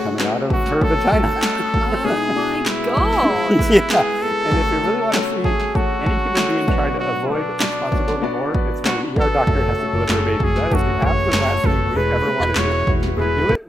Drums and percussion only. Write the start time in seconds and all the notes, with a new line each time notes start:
0.19 snare, clap
0.50 kick
0.66 snare
0.81 kick
1.12 kick
1.42 snare, clap
1.74 kick
2.66 snare, clap
2.97 kick
3.13 snare
3.59 kick
3.90 snare, clap
4.52 kick
5.13 snare, clap
5.44 kick
5.60 snare
5.75 kick
6.06 kick
6.36 snare, clap
6.68 kick
7.60 snare, clap
7.92 kick
8.08 snare
8.55 kick
8.85 snare, clap
9.16 kick
9.47 kick
10.09 snare, clap
10.40 kick
10.56 snare
10.72 kick
11.02 kick
11.33 snare, clap
11.64 kick
12.55 snare, clap
12.87 kick
13.03 snare
13.49 kick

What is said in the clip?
coming out of her vagina. oh my God. yeah. And if you really want to see any human being try to avoid responsibility more, it's when an ER doctor has to deliver a baby. That is the absolute last thing we ever want to do. I mean, we can do it,